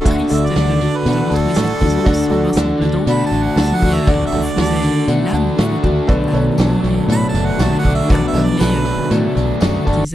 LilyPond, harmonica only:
\new Staff \with { instrumentName = "Harmonica" } { \time 4/4 \key d \major \tempo 4 = 119 r8 e''16 d''4 b'16 b'8 a'4.~ | a'4. r8 \tuplet 3/2 { b''8 a''8 fis''8 a''8 fis''8 e''8 } | \tuplet 3/2 { d''8 e''8 d''8 } d''4 r2 | r2 \tuplet 3/2 { b''8 a''8 fis''8 a''8 fis''8 e''8 } |
\tuplet 3/2 { d''8 e''8 d''8 } b'4 r2 | }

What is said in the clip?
triste de, retrouver cette maison sans Vincent dedans, qui euh, en faisait l'âme en fait en la rénovant et en, lui en ayant parlé pendant des